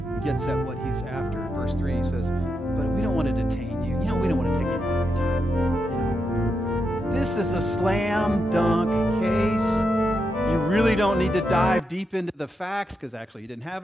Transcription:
0.02 A1 A2 F4
0.20 B1 B2 G4
0.38 C2 C3 A4
0.76 A1 A2 G4
1.11 G1 G2 F4
1.30 E4
1.48 F1 F2 D4
1.85 C4
2.22 F4
2.40 E4
2.58 A1 A2 C4
3.68 F1 F2 D4
3.87 C4
4.05 A#3 A4
4.24 C4
4.42 D4 A#4
4.61 E4 C5
4.80 F1 F2 F4 D5
5.15 D4 C5
5.52 C4 A#4
5.70 A4
5.89 G1 G2 A#3 G4
6.26 A1 A2 F4
6.63 G1 G2 A#4
6.82 A4
7.00 F1 F2 D4 F4
7.37 G1 G2
7.74 A1 A2
8.11 D2 D3 A3 F#4 D5
8.49 A#1 A#2 G4 C5
8.86 A1 A2 A4 D5
9.04 A#4
9.22 G1 G2 C5 E5
9.58 F1 F2 A#4
9.95 G1 G2 A4
10.13 G4
10.32 G#1 G#2 B3 B4 D5
10.69 B1 B2 D4 B4
11.06 D2 D3 B3 C5
11.25 D5
11.44 C2 C3 A3 C5 E5

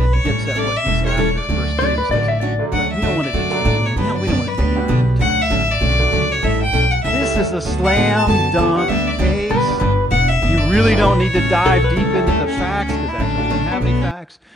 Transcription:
Already playing: B1 B4
0.13 C#5
0.25 A1 E3 G3 C#4 E4 A4
0.45 C#5
0.55 E3 G3 C#4 E4 A4 D5
0.77 E5
0.86 E1 E3 G3 C#4 E4 A4
1.04 E3 G3 A3 C#4 C#5
1.17 E3 G3 C#4 E4 A4
1.37 D5
1.49 D2 D3 F#3 A3 C#4 F#4
1.79 D3 F#3 A3 C#4 F#4 D5
1.98 B4
2.09 A1 D3 F#3 A3 C#4 F#4 D5
2.28 E5
2.40 D3 F#3 A3 C#4 F#4 D5
2.59 D3 F#3 A3 D4
2.72 D2 D3 F#3 A3 D4 F#4 F#5
2.92 E5
3.02 E2 D3 F#3 A3 D4 F#4
3.24 D5
3.33 F#2 D3 F#3 A3 D4 F#4
3.50 F#3 A3 D4 F#4 A4
3.65 A2 D3 F#3 A3 D4 F#4
3.85 C#5
3.96 G2 D3 F#3 B3 D4 G4 B4
4.17 D5
4.27 F#2 D3 F#3 B3 D4 G4
4.48 B4
4.57 D2 D3 F#3 B3 D4 G4
4.75 G3 B3 D4 F#4 G4
4.88 B1 D3 F#3 B3 D4 G4
5.19 D2 D3 F#3 A3 C#4 F#4 F#5
5.42 E5
5.50 A1 D3 F#3 A3 C#4 F#4
5.71 D5
5.80 B1 D3 F#3 A3 C#4 F#4
5.99 A3 D4 F#4 A4
6.11 C#2 D3 F#3 A3 C#4 F#4
6.32 C#5
6.42 A1 E3 G3 C#4 E4 A4 E5
6.62 G5
6.73 B1 E3 G3 C#4 E4 A4
6.91 F#5
7.03 C#2 E3 G3 C#4 E4 A4 E5
7.21 A3 C#4 E4 G4 A4
7.34 E2 E3 G3 C#4 E4 A4
7.65 D2 D3 F#3 B3 F#4 A4
7.84 F#5
7.95 A2 D3 F#3 A3 B3 D4 F#4 A4
8.15 A5
8.26 F#2 D3 F#3 B3 F#4 A4 A5
8.57 E2 D3 F#3 B3 F#4 A4
8.75 G3 B3 D4 G4 C#5 F#5
8.88 D2 D3 G3 B3 D4 G4 E5
9.08 D5
9.18 C#2 D3 G3 B3 D4 G4 B4
9.38 muted upright bass stroke
9.49 B1 D3 G3 B3 D4 G4 B4
9.67 G3 B3 D4 G4 B4, muted upright bass stroke
9.80 G1 D3 G3 B3 D4 G4 B4
10.10 E1 E3 B3 D4 G4 F#5
10.29 E5
10.41 F#1 E3 B3 D4 G4
10.58 D5
10.72 G1 E3 B3 D4 G4
10.91 G3 B3 D4 E4 G4
11.01 B1 E3 B3 D4 B4
11.05 G4
11.20 C#5
11.34 A1 E3 G3 C#4 E4 A4
11.65 B1 E3 G3 C#4 E4 A4
11.84 B4
11.96 C#2 E3 G3 C#4 E4 A4
12.14 G3 A3 C#4 E4 G4
12.26 D#2 E3 G3 A3 C#4 E4 A4
12.46 C#4
12.57 D2 D3 F#3 A3 C#4 F#4
12.78 C#4
12.88 D3 F#3 A3 C#4 D4 F#4
13.08 E4
13.18 A1 D3 F#3 A3 C#4 D4 F#4
13.37 A3 C#4 D4 F#4
13.50 D3 F#3 A3 C#4 F#4
13.71 B3
13.80 B1 B2 F#3 A3 B3 D4 F#4
14.01 C#4

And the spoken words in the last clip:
gets at what he's after. In verse 3, he says, But we don't want to detain you. You know, we don't want to take any more of your time. You know, this is a slam dunk case. You really don't need to dive deep into the facts because actually you didn't have any facts.